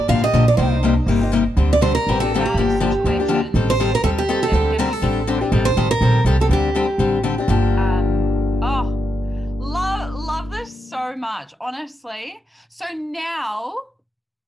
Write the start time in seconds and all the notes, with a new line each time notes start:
0.08 A1 D3 F3 A#3 D4 G4 F5
0.24 A#3 D4 G4 D#5
0.33 A#1 D3 F3 A#3 D4 G4
0.48 D5
0.57 C2 C3 G3 A#3 D#4 G4 C5
0.83 C3 G3 A#3 D#4 G4
1.06 G1 C3 G3 A#3 D#4 G4
1.21 A#3 D#4 G4
1.32 C3 G3 A#3 D#4 G4
1.57 D2 D3 G3 C4 D4 G4
1.73 D5
1.81 D3 G3 C4 D4 G4 C5
1.95 A#4
2.07 A1 D3 G3 C4 D4 G4
2.20 C4 D4 G4 A4
2.34 D3 G3 C4 D4 G4
2.46 G4
2.54 G1 D3 F3 A#3 D4
2.59 G4
2.80 D3 F3 A#3 D4 G4
3.04 D2 D3 F3 A#3 D4 G4
3.20 A#3 D4 G4
3.28 D3 F3 A#3 D4 G4
3.54 A1 D#3 G3 C4 G4 A4
3.70 C5
3.80 D#3 G3 C4 G4 A4
3.95 A#4
4.03 D#2 D#3 G3 C4 G4 A4
4.18 G4
4.29 D#3 G3 C4 G4 A4
4.42 C4 G4 A4
4.52 D2 D3 G3 C4 D4 G4
4.78 D3 G3 C4 D4 G4 A#4
4.93 A4
5.02 A1 D3 G3 C4 D4 G4
5.27 D3 G3 C4 D4 G4
5.41 C4 D4 G4
5.52 A1 D#3 G3 C4 G4 A4
5.65 C5
5.77 A1 D#3 G3 C4 G4 A4
5.91 A#4
6.01 A#1 D#3 G3 C4 G4 A4
6.24 C2 D#3 G3 C4 G4 A4
6.41 C4 G4 A4
6.49 D2 D3 G3 C4 D4 G4
6.75 D3 G3 C4 D4 G4
6.98 A1 D3 G3 C4 D4 G4
7.23 D3 G3 C4 D4 G4
7.38 C4 D4 G4
7.48 G1 G2 D3 F3 A#3 D4 G4